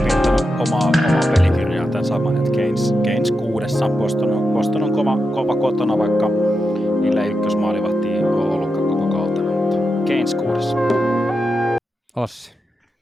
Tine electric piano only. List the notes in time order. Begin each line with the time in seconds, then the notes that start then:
Already playing: C#4 F4 G4 C5
0.08 C#4 F4 G4 C5
1.07 C4 D#4 G4 A#4
1.47 A#2 C#4 F4 G#4
1.52 C5
3.71 C#3 D#4 F4 G#4
3.76 C5
5.96 F3 D#4 G4 G#4
6.00 C5
8.20 D#3 C#4 F4 G4 A#4
8.25 C5
10.45 A#2 C#4 F4 G#4
10.49 C5